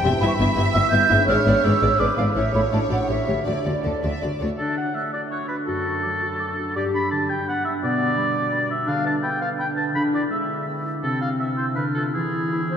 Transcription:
Already playing: E2 E4 G4 C5 G5
0.03 E1 E2 G2 C4 G4 E5
0.08 B3
0.12 E4
0.16 B4
0.21 G1 G2 B3 E4 E5 B5
0.28 C#6
0.35 G2 B5
0.40 G1 B3 E4 E5
0.55 G1 G2 B3 E4 E5
0.73 G1 G2 B3 E4 E5 E6
0.90 G1 G2 B3 E4 E5 G6
1.09 G1 G2 G#2 B3 E4 E5
1.15 B3
1.19 D4
1.24 G#1 B4
1.28 G#2 B3 G#4 C#5 D5 F6
1.45 G#1 G#2 B3 G#4 D5
1.63 G#1 G#2 B3 G#4 D5 E6
1.81 G#1 G#2 B3 G#4 D5
1.99 G#1 G#2 B3 G#4 B4 D5 D6
2.17 G#1 G#2 A2 B3 G#4 D5 F5
2.22 C#4
2.26 E4
2.31 A4
2.35 A1 A2 A3 E4 C#5 E5
2.53 A1 A2 A3 E4 C#5 B5
2.58 D4
2.63 F#4
2.71 A1 A2 A3 F#4 D5 A5
2.89 A1 A2 A3 F#4 D5 F#5
2.95 C#4
2.99 G4 F#5
3.04 A4
3.08 A1 A2 A3 G4 C#5 E5
3.27 A1 A2 D3 A3 G4 C#5
3.32 D4
3.37 F#4
3.41 A4 D5
3.46 D2 D3 A3 F#4 D5
3.54 C#5
3.62 D2 D3 F#4 D5
3.66 A3
3.83 D2 D3 A3 F#4 A4 D5
4.03 D2 D3 A3 F#4 D5 E5
4.21 D2 D3 A3 F#4 D5
4.40 D2 D3 A3 F#4 C#5 D5
4.58 D3 D4 A4
4.77 F#4 F#5
4.94 A3 E5 F#6
5.13 F#4 D5
5.31 D4 C#5 F#6
5.48 F#4 B4
5.66 F#2 F#4 A4
5.87 F#4
6.03 F#3 D6
6.22 F#4
6.39 D4 D6
6.58 F#4
6.76 G2 G4 D5
6.94 D4 B5
7.11 D3 A5 B5
7.29 D4 G5
7.47 B3 F#5 B5
7.65 D4 E5
7.83 B2 B3 D5
7.99 D4
8.17 G3 B5
8.35 D4
8.52 B3 B5
8.69 D4 E5
8.86 D3 D4 F5
9.05 B4 A5
9.22 B3 G5 B5
9.41 B4 F5
9.59 D4 G5 B5
9.76 B4 A5
9.95 D3 D4 B5
10.13 E4 D5
10.30 G#3 E5 E6
10.49 E4
10.66 B3 E6
10.85 E4
11.03 C3 C4 A4 E6
11.21 E4 F5
11.39 C4 E5 E6
11.57 E4 C5
11.75 D3 D4 B4 F6
11.94 F4 A4
12.13 E3 E4 G#4 E6
12.34 E4
12.53 B3 E4
12.71 E4 C5

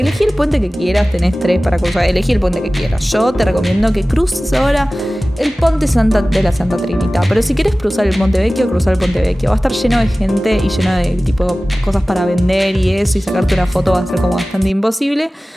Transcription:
0.00 G2
0.07 clap, closed hi-hat
0.21 G1
0.29 closed hi-hat
0.44 closed hi-hat
0.51 kick, closed hi-hat
0.74 A#3 D4 D#4 G4 C5, closed hi-hat
0.88 C2
0.96 clap, closed hi-hat
1.19 C2, closed hi-hat
1.33 A#3 D4 D#4 G4 C5, closed hi-hat
1.41 A#3 D4 D#4 G4 C5, closed hi-hat
1.56 D#2
1.63 kick, closed hi-hat
1.78 G1, closed hi-hat
1.86 clap, closed hi-hat
2.00 F1, kick, cross-stick
2.08 closed hi-hat
2.23 closed hi-hat
2.31 kick, closed hi-hat
2.53 G#3 D#4 F4 G4 C5, closed hi-hat
2.68 F1
2.75 clap, closed hi-hat
2.90 kick
2.98 F1, closed hi-hat
3.12 G#3 D#4 F4 G4 C5, closed hi-hat
3.20 closed hi-hat
3.35 G#1 G#3 D#4 F4 G4 C5
3.42 G#3 D#4 F4 G4 C5, kick, closed hi-hat
3.57 F2, closed hi-hat
3.65 clap, closed hi-hat
3.80 F1
3.87 closed hi-hat
4.02 closed hi-hat
4.10 kick, closed hi-hat
4.32 G#3 D#4 F4 G4 C5, closed hi-hat
4.47 F1
4.55 clap, closed hi-hat
4.77 F1, closed hi-hat
4.91 G#3 D#4 F4 G4 C5, closed hi-hat
4.99 G#3 D#4 F4 G4 C5, closed hi-hat
5.22 kick, closed hi-hat
5.36 closed hi-hat
5.44 clap, closed hi-hat
5.59 kick, cross-stick
5.66 G1, closed hi-hat
5.81 closed hi-hat
5.89 kick, closed hi-hat
6.11 A#3 D4 F4 G4 D5, closed hi-hat
6.26 G1
6.34 clap, closed hi-hat
6.48 kick
6.56 G1, closed hi-hat
6.70 A#3 D4 F4 G4 D5, closed hi-hat
6.78 closed hi-hat
6.93 A#1 A#3 D4 F4 G4 D5
7.00 A#3 D4 F4 G4 D5, kick, closed hi-hat
7.15 G2, closed hi-hat
7.23 clap, closed hi-hat
7.38 G1
7.46 closed hi-hat
7.60 closed hi-hat
7.68 kick, closed hi-hat
7.90 A#3 D4 D#4 G4 C5, closed hi-hat
8.05 C2
8.13 clap, closed hi-hat
8.35 C2, closed hi-hat
8.49 A#3 D4 D#4 G4 C5, closed hi-hat
8.57 A#3 D4 D#4 G4 C5, closed hi-hat
8.72 D#2
8.80 kick, closed hi-hat
8.95 G1, closed hi-hat
9.02 clap, closed hi-hat
9.17 F1, kick, cross-stick
9.25 closed hi-hat
9.39 closed hi-hat
9.47 kick, closed hi-hat
9.69 G#3 D#4 F4 G4 C5, closed hi-hat
9.84 F1
9.92 clap, closed hi-hat
10.06 kick
10.14 F1, closed hi-hat
10.29 G#3 D#4 F4 G4 C5, closed hi-hat
10.37 closed hi-hat
10.51 G#1 G#3 D#4 F4 G4 C5
10.59 G#3 D#4 F4 G4 C5, kick, closed hi-hat
10.74 F2, closed hi-hat
10.82 clap, closed hi-hat
10.96 F1
11.04 closed hi-hat
11.19 closed hi-hat
11.26 kick, closed hi-hat
11.41 cross-stick
11.49 G#3 D#4 F4 G4 C5, closed hi-hat
11.63 F1
11.71 clap, closed hi-hat
11.93 F1, kick, closed hi-hat
12.08 G#3 D#4 F4 G4 C5, closed hi-hat
12.16 G#3 D#4 F4 G4 C5, closed hi-hat
12.38 kick, closed hi-hat
12.53 closed hi-hat
12.61 clap, closed hi-hat
12.75 kick, cross-stick
12.83 F2, closed hi-hat
12.98 closed hi-hat
13.05 kick, closed hi-hat, crash, cabasa
13.20 cabasa
13.27 A#3 D4 F4 G4 D5, closed hi-hat, cabasa
13.42 G1, kick, cabasa
13.50 clap, closed hi-hat, cabasa
13.65 cabasa
13.72 G1, closed hi-hat, cabasa
13.87 A#3 D4 F4 G4 D5, kick, closed hi-hat, cabasa
13.95 closed hi-hat, cabasa
14.09 A#3 D4 F4 G4 D5, cabasa
14.17 A#3 D4 F4 G4 D5, kick, closed hi-hat, cabasa
14.32 closed hi-hat, cabasa
14.40 clap, closed hi-hat, cabasa
14.54 cabasa
14.62 C2, closed hi-hat, cabasa

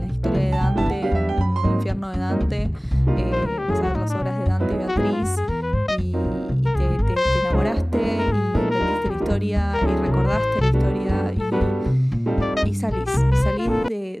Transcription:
0.09 B1
0.23 F3 A3 B3 E4
0.35 C#2
0.52 A5
0.61 C2 G5
0.68 B1
0.76 G1 G3 B3 D4 E4 A5
0.86 D2 F#5
1.02 G3 B3 D4 G4 F5
1.11 E2 E5
1.29 G5
1.37 F#2 B5
1.56 C6
1.63 G#2 F#3 A#3 C4 D#4
1.89 F2
2.03 muted upright bass stroke
2.14 F#2
2.29 F#3 A#3 C4 D#4
2.40 D2
2.48 C2
2.57 G#1
2.65 D#2
2.74 D2
2.83 A#1
2.91 C2
3.07 G3 A#3 D4 D#4 F4
3.17 A#1
3.32 C5
3.42 D2 A#4
3.58 G4
3.68 F#2 F#3 A3 C#4 E4 G#4
3.77 E2
3.83 C#2 F#4
3.95 A2 D#4
4.10 D4
4.20 B2 C#4
4.46 F#2
4.60 F#3 B3 D#4 E4 B4
4.71 E2 F#3 B3 D#4 E4 G#4
4.85 F#4, muted upright bass stroke
4.96 G#2 F#3 B3 D#4 E4 G#4
5.12 F4
5.22 F#2 F#4
5.37 G#4
5.48 E2 A#4
5.62 B4
5.73 G#2 C5
5.88 D#5, muted upright bass stroke
5.98 F2
6.13 F#3 C4 D#4 F4 A#4
6.24 A#1
6.39 muted upright bass stroke
6.49 C2
6.66 A#4
6.75 C#2 G#4
6.84 C2
6.90 G#1
6.99 G#1 A#4
7.14 C5, muted upright bass stroke
7.25 C2
7.50 C#2 G#3 C#4 D#4 F4 C5
7.55 G#4
7.66 muted upright bass stroke
7.76 E2
7.92 G#3 B3 D4 E4 A#4
8.03 F#2
8.18 A#4
8.27 G#2
8.32 G#4
8.54 A#2 G#3 B3 D4 E4 A4 A#4
8.71 A#4
8.79 D#2 G3 D4 D#4 F4 A#4
9.05 F2
9.10 D#2 G4
9.20 D2 G3 D4 D#4 F4 A#4
9.30 G2
9.56 D#2
9.74 A#4
9.81 D2 F#3 C4 D4 E4 A4
9.86 G#4
10.06 C2
10.12 A#4
10.26 C5
10.32 A1
10.58 C2 A4
10.73 G3 B3 D4 F#4 A4
10.84 D2
11.09 F#2 G3 B3 D4 F#4 A4
11.36 A2 A4
11.52 G3 B3 D4 F#4 A4 B4
11.61 G2
11.85 C3
12.12 A#2
12.26 G3 C4 D#4 F4 A4
12.37 A2 D5
12.52 muted upright bass stroke
12.56 D#5
12.62 G2
12.88 A#1 A4
13.06 G4
13.14 C2 A#4
13.31 B4
13.39 D2 C5
13.58 F4
13.65 A1 A#3 C4 D4 F4 A4
13.69 A4
13.74 F1
13.82 D1 B4

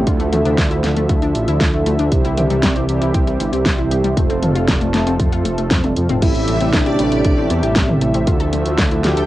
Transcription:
Already playing: A3
0.07 D2 D3 F3 A3 D4 E4 F4 A4 E5, kick, closed hi-hat
0.19 D2 A3, closed hi-hat
0.32 D2 A3, closed hi-hat, mid tom
0.45 D2 D3 A3 D4 E4 F4 C5, closed hi-hat
0.58 D2, kick, snare, closed hi-hat
0.71 D2 E4, closed hi-hat
0.84 D2 D3 A3 D4 E4 F4 A4, snare, closed hi-hat
0.97 D2 A3, closed hi-hat
1.09 D2 A3, kick, closed hi-hat
1.22 D2 D3 A3 D4 E4 F4 A4, closed hi-hat
1.35 A1, closed hi-hat
1.48 D2 E4, closed hi-hat
1.61 D2 F4, kick, snare, closed hi-hat
1.73 D2 D3 A3 D4 E4 F4 A4
1.86 D2 A3, closed hi-hat
1.99 D2 D4, closed hi-hat
2.12 C2 C3 E3 G3 C4 E4 G4 C5, kick, closed hi-hat
2.25 C2 E4, closed hi-hat
2.37 C2 G4, closed hi-hat, mid tom
2.50 C2 C3 G3 C4 E4 G4 D5, closed hi-hat
2.63 C2 G3, kick, snare, closed hi-hat
2.76 C2 C4, closed hi-hat
2.89 C2 C3 G3 C4 E4 G4 C5, closed hi-hat
3.02 C2 E4, closed hi-hat
3.14 C2 G4, kick, closed hi-hat
3.27 C2 C3 G3 C4 E4 G4 C5, closed hi-hat
3.40 G1 G3, closed hi-hat
3.53 C2 C4, closed hi-hat
3.66 C2, kick, snare, closed hi-hat
3.78 C2 C3 G3 C4 E4 G4 C5
3.91 C2 G4, closed hi-hat
4.04 C2 G3, closed hi-hat
4.17 F1 F3 A3 C4 F4 A4 C5, kick, closed hi-hat
4.30 F1 C4, closed hi-hat
4.43 F1, closed hi-hat, mid tom
4.55 F1 A3 C4 F4 A4 D5, closed hi-hat
4.68 F1 A4, kick, snare, closed hi-hat
4.81 F1 A3, closed hi-hat
4.94 F1 A3 C4 F4 A4 C5, snare, closed hi-hat
5.07 F1 C4, closed hi-hat
5.20 F2, kick, closed hi-hat
5.32 F2 A3 C4 F4 A4 C5, closed hi-hat
5.45 F1 A3, closed hi-hat
5.58 F1 A3 C4 F4 A4 C5, closed hi-hat
5.71 F2 A4, kick, snare, closed hi-hat, high tom
5.84 F1 A3 C4 F4 A4 D5, closed hi-hat, high tom
5.96 F2 A2 A3 C4 F4 A4 F5, closed hi-hat
6.09 F1 C4, closed hi-hat, mid tom
6.22 A1 A2 C3 G3 A3 C4 E4 G4 A4 E5, kick, closed hi-hat, crash
6.35 A1, closed hi-hat
6.48 A1 A3, closed hi-hat
6.61 A1 A2 A3 C4 E4 G4 C5, closed hi-hat
6.73 A1 D4 E4 D5, kick, snare, closed hi-hat
6.86 A1 G4, closed hi-hat
6.99 A1 A2 G3 A3 C4 E4 G4 A4, closed hi-hat
7.12 A1, closed hi-hat
7.25 A1 A3, kick, closed hi-hat
7.37 A1 A2 A3 C4 E4 G4 A4
7.50 E2 E4, closed hi-hat
7.63 A1 G4, closed hi-hat
7.76 A1 G3, kick, snare, closed hi-hat
7.88 A1 A2 A3 C4 E4 G4 A4, mid tom
8.01 A1 A3, closed hi-hat
8.14 A1 C4, closed hi-hat
8.27 D2 D3 F3 A3 D4 E4 F4 A4, kick, closed hi-hat
8.40 D2 A4, closed hi-hat
8.53 D2 A3, closed hi-hat
8.66 D2 D3 A3 D4 E4 F4 C5, closed hi-hat
8.78 D2 D4, kick, snare, closed hi-hat
8.91 D2 E4, closed hi-hat
9.04 D2 D3 A3 D4 E4 F4 G4 A4 G5, snare, closed hi-hat
9.17 D2 A4, closed hi-hat

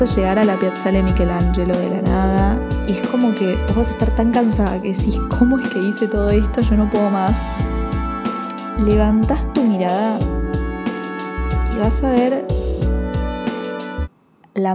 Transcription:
Already playing: F#3 C#4 D4 E4 F#4 A4 C#5 F#5
0.10 kick, closed hi-hat
0.43 snare, closed hi-hat
0.60 closed hi-hat
0.76 closed hi-hat
0.94 B1
1.07 kick, closed hi-hat
1.40 B1, kick, closed hi-hat
1.73 A4 D5, snare, closed hi-hat
1.91 F#4 C#5
2.06 C2 F#4 B4, kick, open hi-hat
2.24 E4 A4
2.33 F#3 B3
2.38 B1 D4 A4 B4 C#5 D5 A5, kick, closed hi-hat
2.43 A4
2.71 kick, closed hi-hat
3.04 snare, closed hi-hat
3.21 closed hi-hat
3.36 closed hi-hat
3.54 D2
3.68 kick, closed hi-hat
4.01 B1, kick, closed hi-hat
4.34 snare, closed hi-hat
4.53 kick
4.67 closed hi-hat
4.94 G3 B3
4.99 A1 C#4 E4 A4 G5 C#6, kick, closed hi-hat
5.03 A4
5.16 E6
5.31 F#6, kick, closed hi-hat
5.64 snare, closed hi-hat
5.82 closed hi-hat
5.97 closed hi-hat
6.15 B1
6.29 C#4 E4 A4, kick, closed hi-hat
6.62 B1, kick, closed hi-hat
6.95 snare, closed hi-hat
7.27 A#1, kick, open hi-hat
7.55 G3 B3
7.60 A1 C#4 E4, kick, closed hi-hat
7.65 A4
7.78 E6
7.92 E6, kick, closed hi-hat
8.25 snare, closed hi-hat
8.43 closed hi-hat
8.58 closed hi-hat
8.76 B1
8.90 kick, closed hi-hat
9.23 A1, kick, closed hi-hat
9.56 E5 A5, snare, closed hi-hat
9.73 C#5 F#5
9.88 B4 E5, open hi-hat
10.05 G4 C#5
10.16 F#3 C#4
10.21 A1 D4 E4 F#4 A4 C#5 F#5, kick, closed hi-hat
10.26 A4
10.53 kick, closed hi-hat
10.86 snare, closed hi-hat
11.04 closed hi-hat
11.19 closed hi-hat
11.37 B1
11.51 kick, closed hi-hat
11.84 B1, kick, closed hi-hat
12.17 A4 D5, snare, closed hi-hat
12.35 F#4 C#5
12.49 C2 F#4 B4, kick, open hi-hat
12.67 E4 A4
12.77 F#3 B3
12.81 B1 D4 A4 B4 C#5 D5 A5, kick, closed hi-hat
12.86 A4
13.14 kick, closed hi-hat
13.47 snare, closed hi-hat
13.64 closed hi-hat
13.80 closed hi-hat
13.98 D2

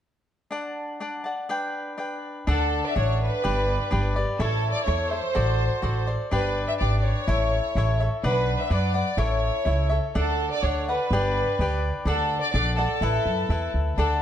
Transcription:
0.51 D4 D5 F#5 A5
1.00 D4 D5 F#5 A5
1.24 D5 F#5 A5
1.49 D4 B4 D5 G5
1.97 D4 B4 D5 G5
2.47 D2 D4 A4 D5 F#5
2.85 D5 E5
2.92 D4 D5
2.96 A1 A4 C#5 D5 F#5
3.23 B4
3.43 G1 D4 G4 B4 D5
3.91 G1 D4 G4 B4 D5
4.16 G4 B4 D5
4.39 A1 E4 A4 C#5 E5
4.72 D5
4.85 E2 E4 A4 C#5 E5
5.09 A4 C5 C#5 E5
5.35 A1 F#4 A4 C5 D5
5.82 A1 F#4 A4 C5 D5
6.07 A4 C5 D5
6.31 G1 D4 G4 B4 D5
6.68 E5
6.79 G#1 D4 G4 B4 D5
6.99 D5
7.04 C#5
7.28 A1 E4 A4 C#5 E5
7.75 A1 E4 A4 C#5 E5
8.00 A4 C#5 E5
8.24 B1 D4 B4 D5 F#5
8.60 E5
8.70 F#2 D4 B4 D5 F#5
8.94 B4 D5 F#5
9.17 A1 E4 A4 C#5 E5
9.65 C#2 E4 A4 C#5 E5
9.89 A4 C#5 E5
10.15 D2 D4 A4 D5 F#5
10.53 D5
10.63 D2 D4 A4 C#5 D5 F#5
10.88 A4 B4 D5 F#5
11.11 G1 D4 G4 B4 D5
11.59 D2 D4 G4 B4 D5
12.05 D2 D4 A4 D5 F#5
12.41 D5
12.52 A#1 D4 A4 D5
12.56 D5 F#5
12.76 A4 D5 F#5
13.01 A1 E4 A4 B4 E5
13.25 F#2
13.49 E2 E4 A4 B4 E5
13.74 D2
13.98 D2 D4 A4 D5 F#5

